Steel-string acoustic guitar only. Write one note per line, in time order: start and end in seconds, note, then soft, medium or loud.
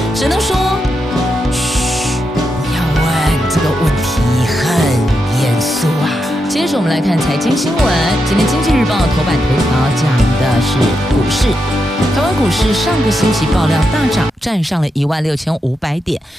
0.00 0.23 A2 medium
0.00 0.23 E3 medium
0.00 0.22 A3 medium
0.00 0.21 C#4 medium
0.00 0.19 E4 medium
0.00 0.19 A4 medium
0.20 0.52 A3 soft
0.20 0.51 C#4 soft
0.20 0.52 E4 soft
0.20 0.52 A4 soft
0.51 0.83 B2 medium
0.51 0.83 F#3 medium
0.51 0.83 B3 medium
0.51 0.83 D4 medium
0.51 0.81 F#4 medium
0.82 1.11 B3 soft
0.82 1.11 D4 medium
0.82 1.11 F#4 medium
1.11 1.43 B2 medium
1.11 1.43 F#3 medium
1.11 1.43 B3 medium
1.11 1.42 D4 medium
1.11 1.39 F#4 loud
1.40 1.72 B3 medium
1.40 1.74 D4 medium
1.40 1.73 F#4 medium
1.73 2.04 F#3 medium
1.73 2.04 B3 medium
1.73 2.02 D4 medium
1.73 2.01 F#4 medium
2.03 2.34 B3 soft
2.03 2.34 D4 soft
2.03 2.34 F#4 medium
2.35 2.65 B2 medium
2.35 2.65 F#3 medium
2.35 2.66 B3 medium
2.35 2.65 D4 medium
2.35 2.64 F#4 medium
2.65 2.95 B3 soft
2.65 2.96 D4 medium
2.65 2.95 F#4 medium
2.94 3.25 F#2 medium
2.94 3.25 C#3 medium
2.94 3.26 F#3 medium
2.94 3.26 A3 medium
2.94 3.25 C#4 medium
2.94 3.25 G#4 medium
3.26 3.55 F#3 soft
3.26 3.56 A3 medium
3.26 3.56 C#4 medium
3.26 3.56 G#4 medium
3.56 3.86 F#2 medium
3.56 3.86 C#3 medium
3.56 3.86 F#3 medium
3.56 3.87 A3 medium
3.56 3.87 C#4 medium
3.56 3.86 G#4 medium
3.87 4.15 F#3 soft
3.87 4.17 A3 medium
3.87 4.17 C#4 soft
3.87 4.17 G#4 medium
4.16 4.46 F#3 medium
4.16 4.47 A3 medium
4.16 4.47 C#4 medium
4.47 4.78 A3 medium
4.47 4.78 C#4 medium
4.47 4.77 G#4 medium
4.51 4.79 F#3 soft
4.79 5.08 F#2 medium
4.79 5.08 C#3 medium
4.79 5.09 F#3 medium
4.79 5.09 A3 medium
4.79 5.09 C#4 loud
4.79 5.10 G#4 medium
5.09 5.39 G3 soft
5.09 5.38 B3 soft
5.09 5.38 D4 medium
5.38 5.68 G2 medium
5.38 5.68 D3 medium
5.38 5.69 G3 medium
5.38 5.69 B3 medium
5.38 5.68 D4 medium
5.69 5.99 G3 soft
5.69 5.99 B3 soft
5.69 5.98 D4 soft
5.69 5.98 G4 medium
5.99 6.29 G2 medium
5.99 6.29 D3 medium
5.99 6.29 G3 medium
5.99 6.29 B3 medium
5.99 6.28 D4 medium
5.99 6.27 G4 medium
6.28 6.59 B3 medium
6.28 6.59 D4 soft
6.28 6.58 G4 medium
6.32 6.57 G3 soft
6.58 6.88 G3 medium
6.58 6.88 B3 medium
6.58 6.87 D4 medium
6.58 6.86 G4 medium
6.87 7.17 G3 soft
6.87 7.17 B3 soft
6.87 7.18 D4 soft
6.87 7.18 G4 medium
7.17 7.48 G2 medium
7.17 7.48 D3 medium
7.17 7.48 G3 medium
7.17 7.48 B3 medium
7.17 7.47 D4 medium
7.17 7.47 G4 medium
7.48 7.79 G3 soft
7.48 7.79 B3 soft
7.48 7.78 D4 soft
7.48 7.78 G4 soft
7.78 8.08 B2 medium
7.78 8.09 F#3 medium
7.78 8.09 A3 medium
7.78 8.09 D4 medium
7.78 8.07 F#4 medium
8.08 8.38 A3 soft
8.08 8.40 D4 medium
8.08 8.39 F#4 medium
8.38 8.69 B2 medium
8.38 8.69 F#3 medium
8.38 8.69 A3 medium
8.38 8.69 D4 medium
8.38 8.66 F#4 loud
8.67 8.98 D4 medium
8.67 8.98 F#4 medium
8.71 8.96 A3 soft
8.95 9.27 F#3 medium
8.95 9.28 A3 medium
8.95 9.27 D4 medium
8.95 9.25 F#4 medium
9.26 9.58 D4 medium
9.26 9.58 F#4 medium
9.30 9.58 A3 soft
9.57 9.89 B2 medium
9.57 9.89 F#3 medium
9.57 9.89 A3 medium
9.57 9.89 D4 medium
9.57 9.89 F#4 loud
9.90 10.19 A3 soft
9.90 10.19 D4 soft
9.90 10.20 F#4 medium
10.19 10.49 G2 medium
10.19 10.50 D3 medium
10.19 10.50 G3 medium
10.19 10.50 B3 medium
10.19 10.50 D4 medium
10.19 10.48 G4 loud
10.49 10.80 G3 medium
10.49 10.81 B3 medium
10.49 10.81 D4 medium
10.49 10.80 G4 medium
10.81 11.10 G2 medium
10.81 11.11 D3 loud
10.81 11.11 G3 medium
10.81 11.10 B3 medium
10.81 11.09 D4 medium
10.81 11.07 G4 medium
11.08 11.36 G3 medium
11.08 11.37 B3 medium
11.08 11.38 D4 medium
11.08 11.39 G4 medium
11.37 11.69 G3 medium
11.37 11.69 B3 medium
11.37 11.69 D4 medium
11.37 11.66 G4 medium
11.68 11.97 G3 medium
11.68 11.97 B3 soft
11.68 11.98 D4 medium
11.68 11.98 G4 medium
11.97 12.29 G2 medium
11.97 12.29 D3 medium
11.97 12.30 G3 medium
11.97 12.29 B3 medium
11.97 12.28 D4 medium
11.97 12.28 G4 loud
12.29 12.56 G3 soft
12.29 12.57 B3 soft
12.29 12.58 D4 soft
12.29 12.58 G4 medium
12.56 12.89 A2 medium
12.56 12.89 E3 medium
12.56 12.89 A3 loud
12.56 12.89 C#4 medium
12.56 12.88 E4 medium
12.56 12.86 A4 medium
12.87 13.19 C#4 medium
12.87 13.20 E4 medium
12.87 13.19 A4 medium
12.91 13.19 A3 medium
13.19 13.50 A2 medium
13.19 13.50 E3 medium
13.19 13.49 A3 medium
13.19 13.48 C#4 medium
13.19 13.47 E4 loud
13.19 13.46 A4 loud
13.48 13.75 A3 soft
13.48 13.78 C#4 medium
13.48 13.78 E4 medium
13.48 13.80 A4 medium
13.77 14.09 A3 medium
13.77 14.09 C#4 medium
13.77 14.07 E4 medium
13.81 14.08 A4 medium
14.08 14.30 A3 soft
14.08 14.30 C#4 medium
14.08 14.30 E4 medium
14.08 14.30 A4 medium